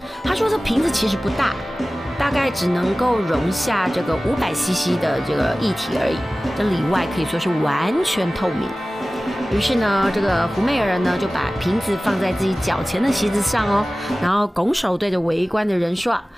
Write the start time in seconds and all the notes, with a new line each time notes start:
Already playing: E4 G4 A4
0.02 D5
0.12 B4
0.24 G1 G2 G3 A4, kick, snare, tambourine, crash
0.51 G4, tambourine
0.75 C2 C3 C4, snare, tambourine, crash
1.01 tambourine
1.26 C2 C3 E3 G3 C4 E4 G4, kick, snare, crash
1.30 E4 C5
1.54 C3 E3 G3 C4 E4
1.79 E2 C3 E3 G3 C4 E5, snare, open hi-hat
1.83 E4
1.97 D5
2.05 C3 E3 G3 C4 E4, kick
2.10 E5
2.18 kick
2.23 D5
2.31 E2 C3 E3 G3 C4, kick, snare, open hi-hat
2.35 E4 E5
2.58 C3 E3 G3 C4 E4
2.83 C2 C3 E3 G3 C4 E4, snare, open hi-hat
3.09 C3 E3 G3 C4 E4
3.34 D2 D3 A3 D4 F#4 A4 D5, kick, snare, open hi-hat
3.60 D3 A3 D4 F#4
3.85 B2 D3 A3 D4 F#4, snare, open hi-hat
3.90 E5
3.99 D5
4.11 C3 D3 A3 D4 F#4 E5, kick
4.24 D5, kick
4.37 B2 D3 A3 D4 F#4 D5, kick, snare, open hi-hat
4.63 D3 A3 D4 F#4
4.88 A2 D3 A3 D4 F#4, snare, open hi-hat
5.14 B1 D3 A3 D4 F#4 E5
5.38 A1 A2 E3 A3 C4 E4 A4 C5 D5, kick, snare, open hi-hat
5.43 E4
5.65 A2 E3 A3 C4 E4 G4
5.82 A4
5.91 D2 A2 E3 A3 C4 E4, snare, open hi-hat, tambourine
6.18 A2 E3 A3 C4 E4, kick
6.31 kick
6.43 C2 A2 E3 A3 C4 E4, kick, snare, open hi-hat
6.69 A2 E3 A3 C4 E4 A4
6.94 C2 A2 E3 A3 C4 E4, snare, open hi-hat, tambourine
7.21 A2 E3 A3 C4 E4
7.46 A2 E3 A3 C4 E4
7.72 A2 E3 A3 C4 E4
7.98 A2 E3 A3 C4 E4 D5
8.23 A2 E3 A3 C4 E4 A4
8.38 E5
8.48 A2 E3 A3 C4 E4 G5
8.62 A5
8.74 A2 E3 A3 C4 E4 A5
8.99 A2 E3 A3 C4 E4, snare
9.13 snare
9.26 A2 E3 A3 C4 E4, snare
9.40 snare
9.50 D2 D3 A3 D4 F#4 A4 D5, kick, crash
9.76 D4 F#4, tambourine
9.81 A3
10.02 F#2 D3 A3 D4 A5, snare, tambourine, crash
10.06 F#4
10.23 A4 C5 E5
10.27 A1 E3 A3 C4 E4 G5, kick, tambourine
10.31 A2
10.40 E5
10.53 C2 A2 E3 A3 C4 D5, tambourine, crash
10.58 E4
10.68 G5
10.78 C4 E4 E5
10.83 A3
10.94 D5
11.03 E2 E3 A3 C4, snare, tambourine, crash
11.07 E4 A4
11.18 E5
11.29 C4 E4 E5, tambourine
11.34 A3
11.43 kick
11.54 E1 E2 B2 E3 G3 B3 G4 B4, kick, crash
11.59 E4 E5
11.81 G3 B3 E4, tambourine
11.85 E3
12.05 G1 E2 B2 E3 G3 B3, snare, tambourine, crash
12.09 E4
12.31 G3 B3 E4, kick, tambourine
12.35 E3
12.55 E1 E2 B2 E3 G3, kick, tambourine, crash
12.60 B3 E4
12.82 G3 B3 E4
12.87 E3
13.07 B1 E3 G3 B3, snare, tambourine, crash
13.11 E4
13.32 G3 B3 E4, tambourine
13.36 E3
13.46 kick
13.58 D2 D3 A3 D4 A4 D5 F#5, kick, crash
13.62 F#4
13.83 D4 F#4, tambourine
13.87 A3
14.07 G#1 D3 A3 D4, snare, tambourine, crash
14.11 F#4 A5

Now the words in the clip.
他说这瓶子其实不大。大概只能够容下这个五百 CC 的这个液体而已，这里外可以说是完全透明。于是呢，这个狐媚儿呢就把瓶子放在自己脚前的席子上哦，然后拱手对着围观的人说：“，